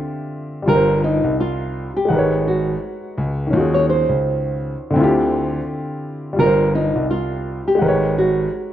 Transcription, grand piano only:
0, 0, Header, 1, 2, 480
1, 0, Start_track
1, 0, Tempo, 714286
1, 452, Time_signature, 4, 2, 24, 8
1, 5865, End_track
2, 0, Start_track
2, 0, Title_t, "Grand piano"
2, 0, Program_c, 0, 0
2, 455, Note_on_c, 0, 31, 117
2, 792, Note_off_c, 0, 31, 0
2, 831, Note_on_c, 0, 36, 84
2, 1260, Note_off_c, 0, 36, 0
2, 1412, Note_on_c, 0, 32, 98
2, 1842, Note_off_c, 0, 32, 0
2, 2135, Note_on_c, 0, 37, 94
2, 2348, Note_off_c, 0, 37, 0
2, 2373, Note_on_c, 0, 39, 104
2, 2711, Note_off_c, 0, 39, 0
2, 2749, Note_on_c, 0, 37, 81
2, 3179, Note_off_c, 0, 37, 0
2, 3333, Note_on_c, 0, 38, 101
2, 3762, Note_off_c, 0, 38, 0
2, 4293, Note_on_c, 0, 31, 111
2, 4630, Note_off_c, 0, 31, 0
2, 4672, Note_on_c, 0, 36, 80
2, 5100, Note_off_c, 0, 36, 0
2, 5254, Note_on_c, 0, 32, 100
2, 5683, Note_off_c, 0, 32, 0
2, 5865, End_track
0, 0, End_of_file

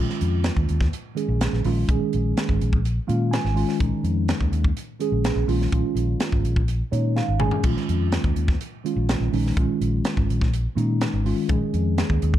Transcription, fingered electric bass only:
0, 0, Header, 1, 2, 480
1, 0, Start_track
1, 0, Key_signature, -5, "minor"
1, 0, Tempo, 480769
1, 1880, Time_signature, 4, 2, 24, 8
1, 12361, End_track
2, 0, Start_track
2, 0, Title_t, "Fingered electric bass"
2, 0, Program_c, 0, 33
2, 214, Note_on_c, 0, 41, 79
2, 485, Note_off_c, 0, 41, 0
2, 571, Note_on_c, 0, 39, 87
2, 659, Note_off_c, 0, 39, 0
2, 699, Note_on_c, 0, 39, 82
2, 876, Note_off_c, 0, 39, 0
2, 1283, Note_on_c, 0, 34, 78
2, 1466, Note_off_c, 0, 34, 0
2, 1526, Note_on_c, 0, 34, 81
2, 1616, Note_off_c, 0, 34, 0
2, 1649, Note_on_c, 0, 34, 93
2, 1829, Note_off_c, 0, 34, 0
2, 1883, Note_on_c, 0, 34, 91
2, 1974, Note_off_c, 0, 34, 0
2, 2139, Note_on_c, 0, 34, 81
2, 2315, Note_off_c, 0, 34, 0
2, 2490, Note_on_c, 0, 32, 79
2, 2577, Note_off_c, 0, 32, 0
2, 2610, Note_on_c, 0, 34, 78
2, 2972, Note_off_c, 0, 34, 0
2, 3087, Note_on_c, 0, 46, 93
2, 3359, Note_off_c, 0, 46, 0
2, 3439, Note_on_c, 0, 32, 85
2, 3622, Note_off_c, 0, 32, 0
2, 3802, Note_on_c, 0, 34, 91
2, 3892, Note_off_c, 0, 34, 0
2, 4029, Note_on_c, 0, 41, 75
2, 4308, Note_off_c, 0, 41, 0
2, 4396, Note_on_c, 0, 39, 92
2, 4488, Note_off_c, 0, 39, 0
2, 4511, Note_on_c, 0, 39, 83
2, 4696, Note_off_c, 0, 39, 0
2, 5112, Note_on_c, 0, 34, 77
2, 5297, Note_off_c, 0, 34, 0
2, 5346, Note_on_c, 0, 34, 85
2, 5441, Note_off_c, 0, 34, 0
2, 5466, Note_on_c, 0, 34, 86
2, 5653, Note_off_c, 0, 34, 0
2, 5711, Note_on_c, 0, 34, 98
2, 5805, Note_off_c, 0, 34, 0
2, 5941, Note_on_c, 0, 34, 75
2, 6129, Note_off_c, 0, 34, 0
2, 6308, Note_on_c, 0, 32, 79
2, 6402, Note_off_c, 0, 32, 0
2, 6426, Note_on_c, 0, 34, 79
2, 6796, Note_off_c, 0, 34, 0
2, 6912, Note_on_c, 0, 46, 86
2, 7188, Note_off_c, 0, 46, 0
2, 7272, Note_on_c, 0, 32, 80
2, 7456, Note_off_c, 0, 32, 0
2, 7627, Note_on_c, 0, 34, 93
2, 7722, Note_off_c, 0, 34, 0
2, 7876, Note_on_c, 0, 41, 75
2, 8150, Note_off_c, 0, 41, 0
2, 8229, Note_on_c, 0, 39, 90
2, 8322, Note_off_c, 0, 39, 0
2, 8344, Note_on_c, 0, 39, 78
2, 8531, Note_off_c, 0, 39, 0
2, 8948, Note_on_c, 0, 34, 77
2, 9134, Note_off_c, 0, 34, 0
2, 9186, Note_on_c, 0, 34, 76
2, 9280, Note_off_c, 0, 34, 0
2, 9313, Note_on_c, 0, 34, 79
2, 9497, Note_off_c, 0, 34, 0
2, 9551, Note_on_c, 0, 34, 90
2, 9644, Note_off_c, 0, 34, 0
2, 9795, Note_on_c, 0, 34, 74
2, 9978, Note_off_c, 0, 34, 0
2, 10154, Note_on_c, 0, 32, 82
2, 10246, Note_off_c, 0, 32, 0
2, 10273, Note_on_c, 0, 34, 78
2, 10642, Note_off_c, 0, 34, 0
2, 10748, Note_on_c, 0, 46, 88
2, 11027, Note_off_c, 0, 46, 0
2, 11115, Note_on_c, 0, 32, 92
2, 11300, Note_off_c, 0, 32, 0
2, 11473, Note_on_c, 0, 34, 94
2, 11567, Note_off_c, 0, 34, 0
2, 11718, Note_on_c, 0, 41, 82
2, 11994, Note_off_c, 0, 41, 0
2, 12079, Note_on_c, 0, 39, 87
2, 12171, Note_off_c, 0, 39, 0
2, 12207, Note_on_c, 0, 39, 85
2, 12361, Note_off_c, 0, 39, 0
2, 12361, End_track
0, 0, End_of_file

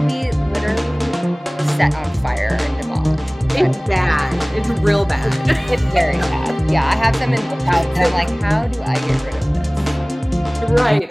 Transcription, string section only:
0, 0, Header, 1, 2, 480
1, 0, Start_track
1, 0, Key_signature, -3, "minor"
1, 0, Tempo, 454545
1, 341, Time_signature, 4, 2, 24, 8
1, 11613, End_track
2, 0, Start_track
2, 0, Title_t, "String section"
2, 0, Program_c, 0, 48
2, 0, Note_on_c, 0, 50, 82
2, 0, Note_on_c, 0, 60, 74
2, 0, Note_on_c, 0, 65, 92
2, 2219, Note_off_c, 0, 50, 0
2, 2219, Note_off_c, 0, 60, 0
2, 2220, Note_off_c, 0, 65, 0
2, 2256, Note_on_c, 0, 51, 82
2, 2256, Note_on_c, 0, 67, 90
2, 2258, Note_on_c, 0, 60, 74
2, 9896, Note_off_c, 0, 51, 0
2, 9896, Note_off_c, 0, 67, 0
2, 9943, Note_on_c, 0, 50, 81
2, 9943, Note_on_c, 0, 65, 90
2, 11613, Note_off_c, 0, 50, 0
2, 11613, Note_off_c, 0, 60, 0
2, 11613, Note_off_c, 0, 65, 0
2, 11613, End_track
0, 0, End_of_file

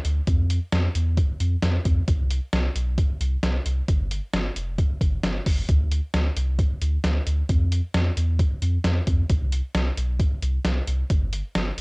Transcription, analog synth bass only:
0, 0, Header, 1, 2, 480
1, 0, Start_track
1, 0, Key_signature, 0, "major"
1, 0, Tempo, 451128
1, 292, Time_signature, 4, 2, 24, 8
1, 12565, End_track
2, 0, Start_track
2, 0, Title_t, "Analog synth bass"
2, 0, Program_c, 0, 38
2, 51, Note_on_c, 0, 38, 100
2, 220, Note_off_c, 0, 38, 0
2, 292, Note_on_c, 0, 41, 105
2, 628, Note_off_c, 0, 41, 0
2, 772, Note_on_c, 0, 41, 97
2, 940, Note_off_c, 0, 41, 0
2, 1012, Note_on_c, 0, 40, 89
2, 1264, Note_off_c, 0, 40, 0
2, 1491, Note_on_c, 0, 41, 99
2, 1659, Note_off_c, 0, 41, 0
2, 1731, Note_on_c, 0, 41, 100
2, 1899, Note_off_c, 0, 41, 0
2, 1972, Note_on_c, 0, 41, 106
2, 2140, Note_off_c, 0, 41, 0
2, 2213, Note_on_c, 0, 36, 97
2, 2548, Note_off_c, 0, 36, 0
2, 2691, Note_on_c, 0, 36, 106
2, 2859, Note_off_c, 0, 36, 0
2, 2931, Note_on_c, 0, 35, 92
2, 3183, Note_off_c, 0, 35, 0
2, 3412, Note_on_c, 0, 36, 110
2, 3580, Note_off_c, 0, 36, 0
2, 3652, Note_on_c, 0, 36, 100
2, 3820, Note_off_c, 0, 36, 0
2, 3891, Note_on_c, 0, 36, 94
2, 4059, Note_off_c, 0, 36, 0
2, 4132, Note_on_c, 0, 31, 116
2, 4468, Note_off_c, 0, 31, 0
2, 4611, Note_on_c, 0, 31, 106
2, 4779, Note_off_c, 0, 31, 0
2, 4852, Note_on_c, 0, 29, 96
2, 5104, Note_off_c, 0, 29, 0
2, 5329, Note_on_c, 0, 31, 102
2, 5498, Note_off_c, 0, 31, 0
2, 5572, Note_on_c, 0, 31, 95
2, 5740, Note_off_c, 0, 31, 0
2, 5813, Note_on_c, 0, 31, 92
2, 5980, Note_off_c, 0, 31, 0
2, 6053, Note_on_c, 0, 38, 99
2, 6388, Note_off_c, 0, 38, 0
2, 6533, Note_on_c, 0, 38, 95
2, 6700, Note_off_c, 0, 38, 0
2, 6773, Note_on_c, 0, 36, 96
2, 7024, Note_off_c, 0, 36, 0
2, 7253, Note_on_c, 0, 38, 107
2, 7420, Note_off_c, 0, 38, 0
2, 7492, Note_on_c, 0, 38, 103
2, 7660, Note_off_c, 0, 38, 0
2, 7732, Note_on_c, 0, 38, 100
2, 7900, Note_off_c, 0, 38, 0
2, 7973, Note_on_c, 0, 41, 111
2, 8308, Note_off_c, 0, 41, 0
2, 8453, Note_on_c, 0, 41, 101
2, 8620, Note_off_c, 0, 41, 0
2, 8692, Note_on_c, 0, 40, 91
2, 8944, Note_off_c, 0, 40, 0
2, 9171, Note_on_c, 0, 41, 105
2, 9339, Note_off_c, 0, 41, 0
2, 9411, Note_on_c, 0, 41, 107
2, 9579, Note_off_c, 0, 41, 0
2, 9653, Note_on_c, 0, 41, 107
2, 9820, Note_off_c, 0, 41, 0
2, 9892, Note_on_c, 0, 36, 99
2, 10228, Note_off_c, 0, 36, 0
2, 10371, Note_on_c, 0, 36, 100
2, 10539, Note_off_c, 0, 36, 0
2, 10611, Note_on_c, 0, 35, 90
2, 10863, Note_off_c, 0, 35, 0
2, 11092, Note_on_c, 0, 36, 108
2, 11260, Note_off_c, 0, 36, 0
2, 11330, Note_on_c, 0, 36, 103
2, 11499, Note_off_c, 0, 36, 0
2, 11571, Note_on_c, 0, 36, 95
2, 11739, Note_off_c, 0, 36, 0
2, 11812, Note_on_c, 0, 31, 109
2, 12148, Note_off_c, 0, 31, 0
2, 12292, Note_on_c, 0, 31, 98
2, 12460, Note_off_c, 0, 31, 0
2, 12531, Note_on_c, 0, 29, 91
2, 12565, Note_off_c, 0, 29, 0
2, 12565, End_track
0, 0, End_of_file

